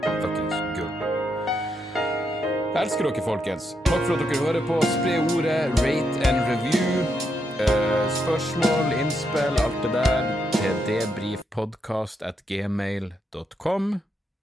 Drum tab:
HH |----------------|x-x-x-x-x-x-x-x-|x-x-x-x-x-x-x-x-|
SD |----------------|----o-------o---|----o--o----o---|
BD |----------------|o-------o-o-----|o-------o-o-----|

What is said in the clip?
Fuckings gull. Jeg elsker dere, folkens. Takk for at dere hører på. Spre ordet, rate and review. Uh, spørsmål, innspill, alt det der til debrifpodkast at gmail.com.